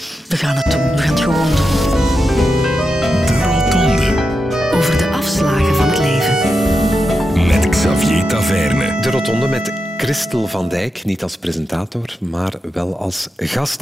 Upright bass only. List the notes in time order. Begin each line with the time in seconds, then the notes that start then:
0.66 C#2
0.86 C#2
1.07 G1
1.51 F#1
2.16 F#1
2.37 E1
2.59 E1
3.23 F#1
3.87 F#1
4.08 B1
4.30 B1
4.94 E2
5.35 E2
5.58 E2
5.79 A1
5.99 A1
6.65 E1
7.30 E1
7.51 E2
7.72 E2